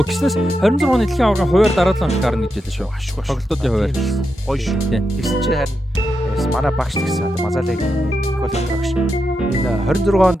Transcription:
0.06 tonewheel organ F2 A4, open hi-hat
0.36 hollow-body jazz guitar F3 C4 D#4 A4
0.50 closed hi-hat
0.79 tonewheel organ F4, open hi-hat
0.92 tonewheel organ C2, open hi-hat
1.35 closed hi-hat
1.64 tonewheel organ A4, snare, ride
1.79 tonewheel organ C2
2.07 hollow-body jazz guitar G3 A#3 E4, snare
2.21 closed hi-hat
2.50 tonewheel organ C2, open hi-hat
2.64 tonewheel organ G1, open hi-hat
3.08 closed hi-hat
3.50 tonewheel organ C2, open hi-hat
3.94 hollow-body jazz guitar G3 A#3 E4, closed hi-hat
4.24 open hi-hat
4.37 tonewheel organ G1, open hi-hat
4.66 hollow-body jazz guitar G3 A#3 E4
4.80 closed hi-hat
5.10 open hi-hat
5.22 tonewheel organ G1 B4, hollow-body jazz guitar F3 B3 D4, open hi-hat
5.66 closed hi-hat
5.95 tonewheel organ A4, kick, ride
6.08 tonewheel organ B1
6.38 hollow-body jazz guitar F3 B3 D4
6.52 closed hi-hat
6.81 open hi-hat
6.94 tonewheel organ F2 G4, hollow-body jazz guitar D#3 A3 C4, open hi-hat
7.37 tonewheel organ F4, closed hi-hat
7.66 open hi-hat
7.79 tonewheel organ C2 D4 D#4, hollow-body jazz guitar D#3 A3 C4, open hi-hat
8.12 tonewheel organ G4
8.23 closed hi-hat
8.52 tonewheel organ B1 F4, snare, open hi-hat
8.66 tonewheel organ C2 E4, open hi-hat
8.96 hollow-body jazz guitar G3 A#3 E4
9.09 tonewheel organ F4, closed hi-hat
9.38 tonewheel organ C2, hollow-body jazz guitar G3 A#3 C#4
9.52 tonewheel organ A1 E4, open hi-hat
9.95 closed hi-hat
10.24 open hi-hat

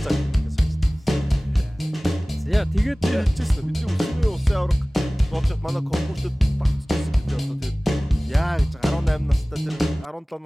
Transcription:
0.10 fingered electric bass C#2, snare, closed hi-hat
0.34 fingered electric bass D2, kick, closed hi-hat
0.58 fingered electric bass D#2, kick, closed hi-hat
0.82 kick, closed hi-hat
1.07 fingered electric bass C#2, snare, closed hi-hat
1.30 kick, snare, closed hi-hat
1.44 fingered electric bass C#2
1.56 fingered electric bass A#1, kick, closed hi-hat
1.79 fingered electric bass D#3, closed hi-hat
1.93 snare
2.04 fingered electric bass F2, snare, closed hi-hat
2.28 fingered electric bass D2, closed hi-hat
2.53 fingered electric bass D#2, kick, closed hi-hat
2.78 kick, closed hi-hat
3.01 fingered electric bass F2, snare, closed hi-hat
3.26 kick, closed hi-hat
3.37 fingered electric bass D#2, snare
3.50 kick, closed hi-hat
3.62 fingered electric bass D#3
3.74 fingered electric bass D#2, closed hi-hat
3.86 fingered electric bass F#2, snare
3.99 snare, closed hi-hat
4.12 fingered electric bass D#2
4.23 fingered electric bass B1, kick, open hi-hat
4.35 fingered electric bass C2
4.47 fingered electric bass C#2, kick, closed hi-hat
4.71 kick, closed hi-hat
4.95 fingered electric bass C2, snare, closed hi-hat
5.19 kick, snare, closed hi-hat
5.32 fingered electric bass C2, snare
5.43 fingered electric bass G#1, kick, closed hi-hat
5.68 fingered electric bass C#3, closed hi-hat
5.92 fingered electric bass D#2, snare, closed hi-hat
6.17 fingered electric bass C2, closed hi-hat
6.41 fingered electric bass C#2, kick, closed hi-hat
6.65 kick, closed hi-hat
6.89 fingered electric bass D#2, snare, closed hi-hat
7.14 kick, closed hi-hat
7.25 fingered electric bass C#2, snare
7.37 fingered electric bass C#3, closed hi-hat
7.62 fingered electric bass G#1, closed hi-hat
7.86 fingered electric bass C#2, snare, closed hi-hat
8.10 fingered electric bass D2, kick, open hi-hat
8.34 fingered electric bass D#2, kick, closed hi-hat
8.59 kick, closed hi-hat
8.83 fingered electric bass C#2, snare, closed hi-hat
9.07 kick, closed hi-hat
9.19 fingered electric bass C#2
9.31 fingered electric bass A#1, kick, closed hi-hat
9.55 fingered electric bass D#3, closed hi-hat
9.69 snare
9.80 fingered electric bass D#2, snare, closed hi-hat

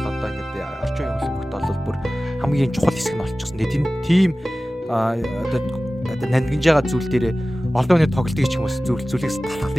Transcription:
Already playing: fingered electric bass C2, felt piano C3 C4 E4 G4, nylon-string guitar E4 E5, analog synth pad C5 G5 E6
0.83 fingered electric bass C2, felt piano D5
1.03 felt piano E5
1.22 felt piano C4 E4 G4 G5
1.62 fingered electric bass F#1, felt piano A5
2.02 fingered electric bass B1, felt piano B2, nylon-string guitar B4
2.42 felt piano F#3
2.82 felt piano D#4, nylon-string guitar B4
3.06 nylon-string guitar A4
3.22 fingered electric bass B1
3.62 fingered electric bass B1, felt piano F#4, nylon-string guitar B4
3.85 nylon-string guitar A4
4.43 felt piano D#4, nylon-string guitar B4
4.82 felt piano F#4
5.22 fingered electric bass B1, felt piano B2, nylon-string guitar B4
5.45 nylon-string guitar C5
5.64 felt piano G3
6.02 felt piano B2, nylon-string guitar B4
6.23 nylon-string guitar G4
6.43 fingered electric bass B1
6.83 felt piano F#3, nylon-string guitar F#4
7.22 fingered electric bass B1
7.64 felt piano B2
8.02 fingered electric bass G1, felt piano F#3
8.42 fingered electric bass C2, felt piano C3, nylon-string guitar C5
8.83 felt piano G3
9.23 felt piano D4, nylon-string guitar C5
9.44 nylon-string guitar A4
9.62 fingered electric bass C2

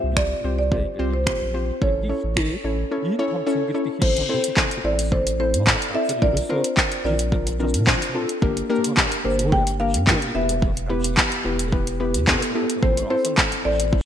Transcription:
Already playing: marimba E5
0.04 sub bass C2
0.17 synth pluck C4 F4 G4 C5, marimba D5, finger snap, kick
0.44 sub bass C2, synth pluck C4 F4 G4 C5
0.58 marimba D5
0.72 synth pluck C4 F4 G4 C5, kick
0.99 sub bass C2, synth pluck C4 F4 G4 C5
1.14 marimba C5
1.26 synth pluck C4 F4 G4 C5, finger snap, kick
1.41 sub bass A#1
1.54 synth pluck C4 F4 G4 C5
1.81 sub bass A1, synth pluck C#4 E4 A4 C#5, marimba C#5, kick
2.09 synth pluck C#4 E4 A4 C#5
2.24 sub bass A1
2.37 synth pluck C#4 E4 A4 C#5, finger snap, kick
2.64 sub bass A1, synth pluck C#4 E4 A4 C#5
2.91 synth pluck C#4 E4 A4 C#5
3.19 synth pluck C#4 E4 A4 C#5
3.46 synth pluck C#4 E4 A4 C#5
3.74 synth pluck C#4 E4 A4 C#5
4.01 sub bass A1, synth pluck C4 E4 A4 C5, marimba C5, kick, crash
4.17 closed hi-hat
4.29 synth pluck C4 E4 A4 C5, marimba C5
4.44 closed hi-hat
4.57 synth pluck C4 E4 A4 C5, kick, clap
4.71 closed hi-hat
4.84 sub bass A1, synth pluck C4 E4 A4 C5, marimba D5
4.99 closed hi-hat
5.12 synth pluck C4 E4 A4 D5, marimba C5, kick
5.27 closed hi-hat
5.39 synth pluck C4 E4 A4 C5, marimba C5
5.54 sub bass A2, closed hi-hat
5.67 synth pluck C4 E4 A4 D5, kick, clap
5.82 closed hi-hat
5.94 synth pluck C4 E4 A4 D5, marimba E5
6.09 closed hi-hat
6.22 sub bass A#1, synth pluck C4 D4 F4 A#4, marimba D5, kick
6.37 closed hi-hat
6.49 synth pluck C4 D4 F4 A#4, marimba C5
6.64 closed hi-hat
6.77 synth pluck C4 D4 F4 A#4, kick, clap
6.92 closed hi-hat
7.04 sub bass A#1, synth pluck C4 D4 F4 A#4, marimba D5
7.19 closed hi-hat
7.32 synth pluck C4 D4 F4 A#4, kick
7.47 closed hi-hat
7.60 synth pluck C4 D4 F4 A#4
7.74 sub bass A#2, closed hi-hat
7.87 synth pluck C4 D4 F4 C5, kick, clap
8.02 closed hi-hat
8.14 synth pluck C4 D4 F4 A4
8.29 closed hi-hat
8.42 sub bass G1, synth pluck A#3 D4 G4 A#4, kick
8.57 closed hi-hat
8.69 synth pluck A#3 D4 G4 A#4
8.84 closed hi-hat
8.97 synth pluck A#3 D4 G4 A#4, kick, clap
9.12 closed hi-hat
9.24 sub bass G1, synth pluck A#3 D4 G4 A#4, marimba C5
9.39 closed hi-hat
9.52 synth pluck A#3 D4 G4 A#4, marimba G5, kick
9.67 closed hi-hat
9.80 synth pluck A#3 D4 G4 A#4, marimba F5
9.94 sub bass G2, closed hi-hat
10.07 synth pluck A#3 D4 G4 A#4, kick, clap
10.22 closed hi-hat
10.35 sub bass E1, synth pluck B3 E4 G4 B4, marimba E5
10.49 closed hi-hat
10.62 kick
10.77 closed hi-hat
10.89 synth pluck B3 E4 G4 B4
11.04 closed hi-hat
11.17 synth pluck B3 E4 G4 B4, kick, clap
11.32 closed hi-hat
11.45 sub bass E1, synth pluck B3 E4 G4 B4
11.59 closed hi-hat
11.72 synth pluck B3 E4 G4 B4, kick
11.87 closed hi-hat
12.00 synth pluck B3 E4 G4 B4
12.14 sub bass E2, closed hi-hat
12.27 synth pluck B3 E4 G4 A4, kick, clap
12.42 closed hi-hat
12.55 synth pluck B3 E4 G4 A4
12.70 closed hi-hat
12.82 sub bass A1, synth pluck C4 E4 A4 C5, marimba C5, kick
12.97 closed hi-hat
13.10 synth pluck C4 E4 A4 C5, marimba C5
13.25 closed hi-hat
13.37 synth pluck C4 E4 A4 C5, kick, clap
13.52 closed hi-hat
13.65 sub bass A1, synth pluck C4 E4 A4 C5, marimba D5
13.80 closed hi-hat
13.92 synth pluck C4 E4 A4 C5, kick

